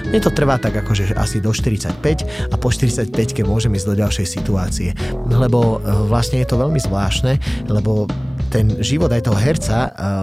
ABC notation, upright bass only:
X:1
M:4/4
L:1/16
Q:"Swing 16ths" 1/4=97
K:E
V:1 name="Upright bass" clef=bass
E,,,3 z G,,,4 B,,,4 ^A,,,4 | A,,,3 z =C,,4 E,,4 =F,,,4 | E,,,3 z G,,,4 B,,,4 ^A,,,4 | A,,,3 z =C,,4 E,,4 =F,,,4 |]